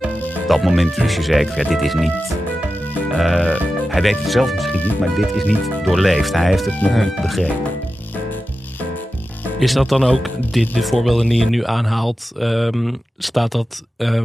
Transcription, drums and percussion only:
0.04 bombo low, bombo rim, cowbell, long guiro
0.36 bombo rim, cowbell, high conga, short guiro
0.52 bombo rim, short guiro
0.69 bombo rim, cowbell, low conga, long guiro
1.01 bombo low, bombo rim, cowbell, high conga, low timbale, short guiro
1.17 bombo rim, short guiro
1.33 bombo low, bombo rim, cowbell, long guiro
1.65 bombo rim, cowbell, high conga, short guiro
1.82 bombo rim, short guiro
1.97 bombo rim, cowbell, low conga, long guiro
2.14 high conga
2.30 bombo low, bombo rim, cowbell, high conga, low timbale, short guiro
2.47 bombo rim, short guiro
2.63 bombo low, bombo rim, cowbell, long guiro
2.95 bombo rim, cowbell, high conga, short guiro
3.12 bombo rim, short guiro
3.28 bombo rim, cowbell, low conga, long guiro
3.44 high conga
3.60 bombo low, bombo rim, cowbell, high conga, short guiro
3.77 bombo rim, short guiro
3.92 bombo low, bombo rim, cowbell, low conga, long guiro
4.25 bombo rim, cowbell, high conga, short guiro
4.42 bombo rim, short guiro
4.58 bombo rim, cowbell, low conga, long guiro
4.74 high conga
4.90 bombo low, bombo rim, cowbell, high conga, low conga, short guiro
5.07 bombo rim, short guiro
5.23 bombo low, bombo rim, cowbell, long guiro
5.55 bombo rim, cowbell, high conga, short guiro
5.71 bombo rim, short guiro
5.87 bombo rim, cowbell, low conga, long guiro
6.04 high conga
6.20 bombo low, bombo rim, cowbell, high conga, short guiro
6.36 bombo rim, short guiro
6.52 bombo low, bombo rim, cowbell, low conga, long guiro
6.85 bombo rim, cowbell, high conga, short guiro
7.01 bombo rim, short guiro
7.17 bombo rim, cowbell, high conga, long guiro
7.33 high conga
7.50 bombo low, bombo rim, cowbell, low conga, low timbale, short guiro
7.65 bombo rim, low conga, short guiro
7.82 bombo low, high conga, long guiro
8.14 bombo rim, high conga, short guiro
8.31 short guiro
8.47 bombo low, high conga, long guiro
8.79 bombo rim, high conga, short guiro
8.96 short guiro
9.12 bombo low, high conga, long guiro
9.45 bombo rim, high conga, short guiro
9.61 short guiro
9.78 bombo low, bombo rim, high conga, long guiro
10.10 bombo low, bombo rim, high conga, low conga, short guiro
10.27 low conga, short guiro
10.43 bombo low, high conga, long guiro
10.75 bombo rim, high conga, short guiro
10.91 short guiro
11.08 bombo low, bombo rim, high conga, long guiro
11.40 bombo low, bombo rim, high conga, short guiro

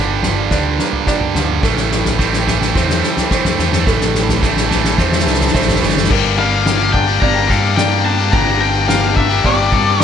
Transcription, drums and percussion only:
0.23 snare, floor tom, mid tom
0.51 kick, snare
0.79 snare
0.93 floor tom
1.07 kick, snare
1.21 floor tom, mid tom
1.35 snare
1.49 mid tom
1.63 kick, snare, floor tom, crash
1.77 snare
1.91 snare
2.05 snare, floor tom
2.19 kick, snare
2.33 snare
2.47 snare, floor tom, mid tom
2.61 snare
2.75 kick, snare
2.90 snare
3.03 snare
3.17 snare, floor tom
3.31 kick, snare
3.45 snare, floor tom, mid tom
3.59 snare
3.73 snare, mid tom
3.87 kick, snare, floor tom
4.01 snare
4.15 snare
4.29 snare, floor tom
4.42 kick, snare
4.57 snare
4.71 snare, floor tom
4.84 snare
4.98 kick, snare
5.12 snare
5.19 snare
5.27 snare
5.34 snare
5.41 snare, floor tom
5.47 snare
5.55 kick, snare
5.61 snare
5.68 snare, floor tom, mid tom
5.75 snare
5.83 snare, mid tom
5.89 snare
5.97 snare, mid tom
6.04 snare
6.11 kick, crash
6.38 ride
6.66 snare, ride
6.94 kick, ride
7.22 kick, ride
7.50 kick, snare, ride
7.77 snare, ride
8.05 ride
8.33 kick, ride
8.61 ride
8.89 snare, ride
9.17 kick, ride
9.44 kick, ride
9.72 kick, ride
10.00 snare, ride

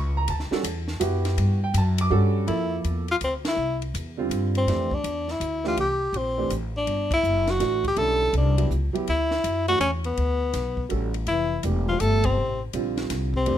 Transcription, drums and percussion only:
0.28 ride
0.40 snare
0.52 snare
0.64 hi-hat pedal, ride
0.88 snare
1.01 hi-hat pedal, ride
1.25 snare, ride
1.38 ride
1.74 hi-hat pedal, ride
1.98 ride
2.48 ride
2.84 hi-hat pedal, ride
3.08 ride
3.21 hi-hat pedal, ride
3.45 snare, ride
3.82 ride
3.95 hi-hat pedal, ride
4.31 hi-hat pedal, ride
4.55 ride
4.68 snare, ride
4.91 kick
5.04 hi-hat pedal, ride
5.28 snare
5.41 hi-hat pedal, ride
5.65 snare
5.77 ride
6.14 ride
6.50 hi-hat pedal, ride
6.87 ride
7.11 kick, ride
7.24 hi-hat pedal
7.47 snare, ride
7.60 snare, hi-hat pedal, ride
7.84 kick, ride
7.96 ride
8.34 ride
8.58 ride
8.71 hi-hat pedal
8.95 ride
9.08 ride
9.31 snare
9.44 hi-hat pedal, ride
9.68 ride
9.81 hi-hat pedal, ride
10.04 ride
10.17 ride
10.53 snare, hi-hat pedal, ride
10.77 kick
10.90 ride
11.14 ride
11.27 ride
11.63 hi-hat pedal, ride
12.00 hi-hat pedal, ride
12.24 kick, ride
12.73 hi-hat pedal, ride
12.97 snare, ride
13.10 snare, hi-hat pedal, ride
13.34 kick
13.46 ride

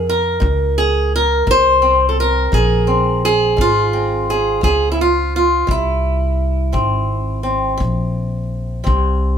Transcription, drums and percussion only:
0.42 kick
1.47 kick
2.53 kick
3.58 kick
4.63 kick
5.69 kick
6.74 kick
7.80 kick
8.87 kick

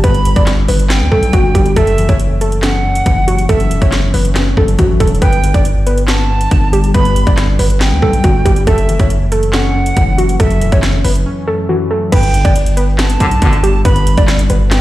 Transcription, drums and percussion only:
0.04 kick, closed hi-hat
0.14 closed hi-hat
0.25 closed hi-hat
0.36 kick, closed hi-hat
0.46 snare, clap, closed hi-hat
0.68 open hi-hat
0.79 closed hi-hat
0.89 snare, clap, closed hi-hat
1.12 kick
1.23 closed hi-hat
1.33 kick, closed hi-hat
1.55 kick, closed hi-hat
1.66 closed hi-hat
1.76 kick, closed hi-hat
1.87 closed hi-hat
1.98 closed hi-hat
2.09 kick, closed hi-hat
2.20 closed hi-hat
2.41 closed hi-hat
2.52 closed hi-hat
2.62 snare, clap, closed hi-hat
2.95 closed hi-hat
3.06 kick, closed hi-hat
3.28 closed hi-hat
3.38 closed hi-hat
3.49 kick, closed hi-hat
3.60 closed hi-hat
3.71 closed hi-hat
3.82 kick, closed hi-hat
3.92 snare, clap, closed hi-hat
4.14 open hi-hat
4.25 closed hi-hat
4.35 snare, clap, closed hi-hat
4.57 kick
4.68 closed hi-hat
4.79 kick, closed hi-hat
5.00 kick, closed hi-hat
5.07 closed hi-hat
5.15 closed hi-hat
5.22 kick, closed hi-hat
5.33 closed hi-hat
5.44 closed hi-hat
5.54 kick, closed hi-hat
5.65 closed hi-hat
5.87 closed hi-hat
5.98 closed hi-hat
6.08 snare, clap, closed hi-hat
6.41 closed hi-hat
6.51 kick, closed hi-hat
6.73 closed hi-hat
6.84 closed hi-hat
6.94 kick, closed hi-hat
7.05 closed hi-hat
7.16 closed hi-hat
7.27 kick, closed hi-hat
7.37 snare, clap, closed hi-hat
7.59 open hi-hat
7.70 closed hi-hat
7.80 snare, clap, closed hi-hat
8.02 kick
8.13 closed hi-hat
8.24 kick, closed hi-hat
8.46 kick, closed hi-hat
8.56 closed hi-hat
8.67 kick, closed hi-hat
8.78 closed hi-hat
8.89 closed hi-hat
8.99 kick, closed hi-hat
9.10 closed hi-hat
9.32 closed hi-hat
9.43 closed hi-hat
9.53 snare, clap, closed hi-hat
9.86 closed hi-hat
9.97 kick, closed hi-hat
10.18 closed hi-hat
10.29 closed hi-hat
10.40 kick, closed hi-hat
10.51 closed hi-hat
10.61 closed hi-hat
10.72 kick, closed hi-hat
10.82 snare, clap, closed hi-hat
11.04 open hi-hat
11.15 closed hi-hat
12.12 kick, closed hi-hat, crash
12.23 closed hi-hat
12.34 closed hi-hat
12.45 kick, closed hi-hat
12.56 closed hi-hat
12.66 closed hi-hat
12.77 closed hi-hat
12.98 snare, clap, closed hi-hat
13.10 closed hi-hat
13.20 kick, closed hi-hat
13.31 closed hi-hat
13.42 kick, closed hi-hat
13.53 closed hi-hat
13.64 closed hi-hat
13.85 kick, closed hi-hat
13.96 closed hi-hat
14.07 closed hi-hat
14.17 kick, closed hi-hat
14.27 snare, clap, closed hi-hat
14.39 closed hi-hat
14.50 closed hi-hat
14.71 snare, clap, closed hi-hat

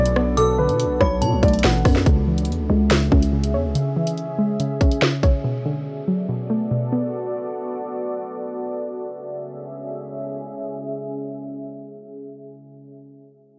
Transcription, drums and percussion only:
0.06 closed hi-hat
0.16 cross-stick
0.37 closed hi-hat
0.69 closed hi-hat
0.80 closed hi-hat
1.01 kick, cross-stick
1.22 closed hi-hat
1.43 kick, closed hi-hat
1.48 closed hi-hat
1.54 closed hi-hat
1.59 closed hi-hat
1.64 snare
1.85 kick, cross-stick, open hi-hat
1.96 snare
2.06 kick, closed hi-hat
2.38 closed hi-hat
2.45 closed hi-hat
2.52 closed hi-hat
2.91 snare, closed hi-hat
3.12 kick
3.22 closed hi-hat
3.44 closed hi-hat
3.75 closed hi-hat
4.07 closed hi-hat
4.18 closed hi-hat
4.60 closed hi-hat
4.81 kick, closed hi-hat
4.91 closed hi-hat
5.02 snare
5.23 kick, closed hi-hat

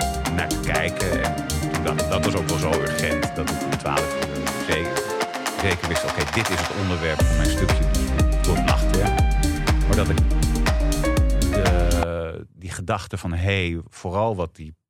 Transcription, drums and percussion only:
0.01 open hi-hat
0.14 closed hi-hat
0.26 clap, closed hi-hat
0.39 cross-stick, closed hi-hat
0.51 open hi-hat
0.63 closed hi-hat
0.75 clap, closed hi-hat
0.88 closed hi-hat
1.00 cross-stick, open hi-hat
1.13 closed hi-hat
1.25 clap, closed hi-hat
1.38 closed hi-hat
1.50 open hi-hat
1.63 closed hi-hat
1.75 clap, closed hi-hat
1.87 closed hi-hat
1.99 cross-stick, open hi-hat
2.12 closed hi-hat
2.24 clap, closed hi-hat
2.37 closed hi-hat
2.49 open hi-hat
2.62 closed hi-hat
2.74 clap, closed hi-hat
2.87 closed hi-hat
2.99 open hi-hat
3.11 closed hi-hat
3.23 kick, clap, closed hi-hat
3.36 closed hi-hat
3.48 clap, open hi-hat
3.61 closed hi-hat
3.73 kick, clap, closed hi-hat
3.86 closed hi-hat
3.98 clap, open hi-hat
4.11 closed hi-hat
4.23 kick, clap, closed hi-hat
4.36 closed hi-hat
4.47 clap, open hi-hat
4.60 closed hi-hat
4.72 kick, clap, closed hi-hat
4.85 closed hi-hat
4.97 clap, open hi-hat
5.10 closed hi-hat
5.22 kick, clap, closed hi-hat
5.35 clap, closed hi-hat
5.47 clap, open hi-hat
5.60 clap, closed hi-hat
5.71 kick, clap, closed hi-hat
5.84 clap, closed hi-hat
5.96 clap, open hi-hat
6.09 clap, closed hi-hat
6.21 kick, clap, closed hi-hat
6.27 clap
6.34 clap, closed hi-hat
6.40 clap
6.46 kick, clap, open hi-hat
6.52 clap
6.59 clap, closed hi-hat
6.65 clap
7.20 kick, closed hi-hat, crash
7.33 closed hi-hat
7.45 open hi-hat
7.58 closed hi-hat
7.70 kick, clap, closed hi-hat
7.83 closed hi-hat
7.95 open hi-hat
8.07 closed hi-hat
8.19 kick, closed hi-hat
8.32 closed hi-hat
8.44 open hi-hat
8.57 closed hi-hat
8.69 kick, clap, closed hi-hat
8.82 closed hi-hat
8.94 cross-stick, open hi-hat
9.07 closed hi-hat
9.19 kick, closed hi-hat
9.31 closed hi-hat
9.43 open hi-hat
9.56 closed hi-hat
9.68 kick, clap, closed hi-hat
9.81 closed hi-hat
9.93 cross-stick, open hi-hat
10.06 closed hi-hat
10.18 kick, closed hi-hat
10.31 closed hi-hat
10.43 kick, open hi-hat
10.55 closed hi-hat
10.67 kick, clap, closed hi-hat
10.80 closed hi-hat
10.92 open hi-hat
11.05 closed hi-hat
11.17 kick, closed hi-hat
11.30 closed hi-hat
11.42 open hi-hat
11.55 closed hi-hat
11.66 kick, clap, closed hi-hat
11.79 closed hi-hat
11.91 open hi-hat

